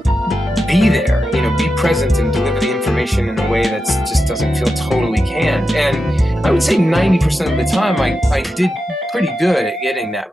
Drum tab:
CC |--------|--------|--------|--------|
HH |xxxxxxxx|xxxxxxxx|xxxxxxxx|xxxxxxxx|
SD |--o---o-|--o---o-|--o---o-|--o---o-|
BD |o---o---|o---o---|o---o---|o---o---|

CC |x-------|
HH |x-------|
SD |--------|
BD |o-------|